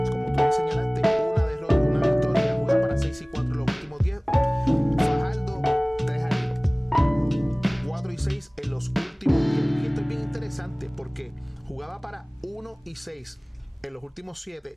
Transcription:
0.00 0.23 B1 loud
0.00 0.35 A4 medium
0.00 0.36 F#5 medium
0.05 shaker medium
0.27 0.37 C#2 medium
0.38 1.01 A4 medium
0.38 1.06 F#5 medium
0.38 closed hi-hat medium
0.71 1.01 B1 medium
0.71 closed hi-hat medium
0.71 shaker medium
1.03 1.67 A4 medium
1.03 1.72 E5 medium
1.03 snare loud
1.03 closed hi-hat medium
1.37 kick medium
1.37 shaker soft
1.69 2.87 B1 medium
1.69 2.65 C#3 soft
1.69 2.65 D3 soft
1.69 2.65 E3 soft
1.69 2.65 A3 soft
1.69 2.01 F#4 medium
1.69 2.00 D5 medium
1.69 kick loud
1.69 closed hi-hat medium
2.02 2.34 F#4 medium
2.02 2.37 D5 medium
2.02 closed hi-hat soft
2.02 shaker soft
2.35 2.67 A4 medium
2.35 2.66 E5 medium
2.35 snare loud
2.35 closed hi-hat medium
2.69 3.98 E4 medium
2.69 3.97 C#5 medium
2.69 shaker soft
2.91 3.01 C#2 medium
3.02 closed hi-hat medium
3.35 3.65 B1 medium
3.35 closed hi-hat medium
3.35 shaker medium
3.68 snare loud
3.68 closed hi-hat medium
4.00 kick medium
4.00 shaker soft
4.28 4.33 G#5 medium
4.33 5.50 B1 loud
4.33 4.96 C#5 medium
4.33 4.95 A5 medium
4.33 kick loud
4.33 closed hi-hat medium
4.67 5.14 D3 soft
4.67 5.15 E3 soft
4.67 5.15 A3 soft
4.67 5.15 C#4 medium
4.67 closed hi-hat soft
4.67 shaker soft
4.98 5.62 A4 medium
4.98 5.62 F#5 medium
4.98 snare loud
4.98 closed hi-hat medium
5.32 shaker medium
5.55 5.65 C#2 medium
5.64 6.89 A4 medium
5.64 6.96 F#5 medium
5.64 closed hi-hat medium
5.99 6.94 B1 medium
5.99 closed hi-hat medium
5.99 shaker medium
6.31 snare loud
6.31 closed hi-hat medium
6.64 kick medium
6.64 shaker soft
6.92 6.97 A#5 medium
6.92 8.90 B5 medium
6.97 8.14 B1 medium
6.97 7.46 C#3 medium
6.97 7.45 D3 soft
6.97 7.45 E3 soft
6.97 7.45 A3 soft
6.97 8.92 D5 medium
6.97 kick loud
6.97 closed hi-hat medium
7.31 closed hi-hat soft
7.31 shaker soft
7.63 snare loud
7.63 closed hi-hat medium
7.97 shaker medium
8.19 8.29 C#2 medium
8.30 closed hi-hat medium
8.63 8.93 B1 medium
8.63 closed hi-hat soft
8.63 shaker soft
8.96 snare loud
8.96 closed hi-hat medium
9.26 13.58 B1 medium
9.26 13.55 D3 medium
9.26 13.56 F#3 medium
9.26 13.58 A3 medium
9.26 kick medium
9.26 crash medium
9.30 13.59 C#4 medium
9.30 13.60 E4 medium

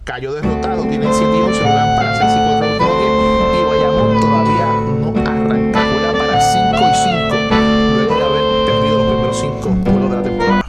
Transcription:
0.42 1.02 D2 medium
0.42 1.57 D2 medium
0.42 1.03 A3 medium
0.42 0.81 C4 medium
0.42 2.00 F#4 medium
0.82 1.41 C4 medium
1.02 1.60 D2 medium
1.02 2.21 A3 medium
1.02 1.48 C5 medium
1.41 2.81 C4 medium
1.47 1.68 D5 medium
1.60 2.74 A1 medium
1.60 2.20 D2 medium
1.66 2.04 F#5 loud
2.01 2.81 F#4 medium
2.01 2.24 F5 medium
2.20 2.80 D2 medium
2.20 2.80 A3 medium
2.20 2.60 F#5 loud
2.62 2.79 D5 medium
2.80 3.93 D2 medium
2.80 3.38 D2 medium
2.80 3.39 A3 medium
2.80 3.18 C4 medium
2.80 4.35 F#4 medium
2.80 4.13 C5 medium
3.18 3.77 C4 medium
3.39 3.97 D2 medium
3.39 4.57 A3 medium
3.77 5.16 C4 medium
3.97 5.11 A1 medium
3.97 4.57 D2 medium
4.13 4.90 B4 medium
4.35 4.45 E4 medium
4.45 5.15 F#4 medium
4.57 5.14 D2 medium
4.57 5.14 A3 medium
5.14 5.73 D2 medium
5.14 6.29 D2 medium
5.14 5.74 A3 medium
5.14 5.53 C4 medium
5.14 6.69 F#4 medium
5.53 6.12 C4 medium
5.74 6.33 D2 medium
5.74 6.91 A3 medium
5.74 5.81 A4 medium
5.74 5.83 B4 medium
5.74 6.10 D5 medium
6.13 7.48 C4 medium
6.13 6.36 D5 medium
6.33 7.47 A1 medium
6.33 6.90 D2 medium
6.33 6.72 F#5 loud
6.71 7.48 F#4 medium
6.71 7.15 F#5 loud
6.91 7.49 D2 medium
6.91 7.48 A3 soft
7.15 7.27 E5 loud
7.31 7.50 D5 medium
7.49 8.63 D2 medium
7.49 8.07 D2 medium
7.49 8.07 A3 medium
7.49 7.88 C4 medium
7.49 9.06 F#4 medium
7.49 7.58 A4 medium
7.49 7.58 B4 medium
7.49 8.06 D5 medium
7.89 8.48 C4 medium
8.08 8.67 D2 medium
8.08 9.83 A3 medium
8.08 9.62 C5 medium
8.49 9.84 C4 medium
8.68 9.82 A1 medium
8.68 9.26 D2 medium
9.07 9.84 F#4 medium
9.27 9.65 E2 medium
9.65 9.85 F#2 medium
9.85 10.61 G1 medium
9.85 10.44 G2 medium
9.85 10.45 B3 medium
9.85 10.24 F4 medium
9.85 10.61 G4 medium
10.25 10.61 F4 medium
10.40 10.52 A#4 medium
10.45 10.61 G2 medium
10.45 10.61 B3 medium
10.50 10.61 B4 medium

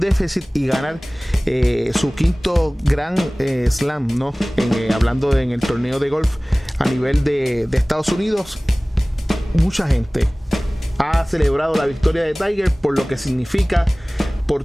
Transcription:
0.11 kick loud
0.11 closed hi-hat medium
0.41 closed hi-hat medium
0.72 cross-stick medium
0.72 snare loud
0.72 closed hi-hat medium
1.03 closed hi-hat medium
1.21 closed hi-hat medium
1.34 kick loud
1.34 closed hi-hat loud
1.63 kick medium
1.63 closed hi-hat medium
1.94 cross-stick loud
1.94 snare loud
1.94 closed hi-hat medium
2.24 kick medium
2.24 closed hi-hat medium
2.44 closed hi-hat medium
2.56 kick loud
2.56 closed hi-hat medium
2.86 kick loud
2.86 closed hi-hat medium
3.16 cross-stick medium
3.16 snare loud
3.16 closed hi-hat medium
3.47 closed hi-hat medium
3.66 kick medium
3.66 closed hi-hat soft
3.79 closed hi-hat loud
4.09 closed hi-hat medium
4.40 snare medium
4.59 snare medium
4.71 snare medium
4.90 snare medium
5.01 kick loud
5.01 closed hi-hat medium
5.31 kick medium
5.31 closed hi-hat medium
5.61 cross-stick medium
5.61 snare loud
5.61 closed hi-hat medium
5.92 closed hi-hat medium
6.24 kick loud
6.24 closed hi-hat loud
6.52 kick medium
6.52 closed hi-hat medium
6.85 cross-stick medium
6.85 snare loud
6.85 closed hi-hat medium
7.14 kick medium
7.14 closed hi-hat medium
7.46 closed hi-hat medium
7.76 kick medium
7.76 closed hi-hat medium
8.06 cross-stick medium
8.06 snare loud
8.06 closed hi-hat medium
8.37 closed hi-hat medium
8.56 closed hi-hat medium
8.69 kick loud
8.69 closed hi-hat loud
8.97 kick medium
8.97 closed hi-hat medium
9.18 closed hi-hat medium
9.29 cross-stick loud
9.29 snare loud
9.29 closed hi-hat medium
9.58 kick medium
9.58 closed hi-hat medium
9.78 closed hi-hat medium
9.90 kick loud
9.90 closed hi-hat medium
10.21 kick medium
10.21 closed hi-hat medium
10.51 cross-stick medium
10.51 snare loud
10.51 closed hi-hat medium
10.82 closed hi-hat medium
11.13 kick loud
11.13 closed hi-hat loud
11.42 kick medium
11.42 closed hi-hat medium
11.74 cross-stick medium
11.74 snare loud
11.74 closed hi-hat medium
12.03 kick medium
12.03 closed hi-hat medium
12.35 closed hi-hat medium
12.66 kick medium
12.66 closed hi-hat medium
12.96 cross-stick medium
12.96 snare loud
12.96 closed hi-hat medium
13.27 closed hi-hat medium
13.46 closed hi-hat soft
13.58 kick loud
13.58 closed hi-hat loud
13.76 kick loud
13.87 kick medium
13.87 closed hi-hat medium
14.08 closed hi-hat medium
14.19 cross-stick medium
14.19 snare loud
14.19 closed hi-hat medium

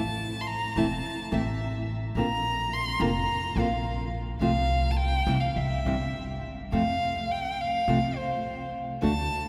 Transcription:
0.00 0.71 A1 medium
0.00 0.43 A5 loud
0.41 0.49 C6 medium
0.47 0.79 A#5 loud
0.76 0.99 E1 medium
0.76 0.85 E3 medium
0.76 0.85 A3 medium
0.76 0.86 C4 medium
0.76 0.86 E4 medium
0.76 1.35 A5 medium
1.32 2.12 A1 medium
1.32 1.41 E3 medium
1.32 1.41 A3 medium
1.32 1.41 C4 medium
1.32 1.41 E4 medium
1.32 1.89 E5 medium
2.15 2.96 A#1 medium
2.15 2.25 D3 medium
2.15 2.25 A#3 medium
2.15 2.26 C4 medium
2.15 2.26 F4 medium
2.15 2.75 A#5 loud
2.73 3.03 C6 loud
2.99 3.24 F1 loud
2.99 3.09 D3 medium
2.99 3.09 A#3 medium
2.99 3.09 C4 medium
2.99 3.09 F4 loud
2.99 3.61 A#5 loud
3.56 4.36 A#1 medium
3.56 3.65 D3 medium
3.56 3.66 A#3 medium
3.56 3.66 C4 medium
3.56 3.66 F4 loud
3.56 4.14 F5 medium
4.41 5.22 C2 medium
4.41 4.50 C3 medium
4.41 4.50 F3 medium
4.41 4.50 A3 medium
4.41 4.50 C4 medium
4.41 4.50 F4 medium
4.41 4.92 F5 loud
4.91 4.99 A5 medium
4.97 5.41 G5 loud
5.27 5.51 C2 medium
5.27 5.36 C3 medium
5.27 5.36 E3 medium
5.27 5.36 G3 medium
5.27 5.36 C4 medium
5.27 5.36 E4 loud
5.40 5.58 F5 medium
5.56 5.80 C2 medium
5.56 6.44 E5 medium
5.85 6.68 G1 medium
5.85 5.95 C3 medium
5.85 5.95 E3 medium
5.85 5.95 G3 medium
5.85 5.95 C4 medium
5.85 5.95 E4 medium
6.72 6.97 F2 medium
6.72 6.82 C3 medium
6.72 6.82 F3 medium
6.72 6.82 A3 medium
6.72 6.82 C4 medium
6.72 6.82 F4 medium
6.72 7.33 F5 loud
7.32 7.63 G5 medium
7.61 8.18 F5 loud
7.88 8.12 C2 medium
7.88 7.97 C3 medium
7.88 7.98 F3 medium
7.88 7.98 A3 medium
7.88 7.98 C4 medium
7.88 7.98 F4 medium
8.17 8.74 C5 medium
9.02 9.27 D2 medium
9.02 9.11 D3 medium
9.02 9.11 A3 medium
9.02 9.12 D4 medium
9.02 9.12 F#4 medium
9.02 9.49 A5 loud

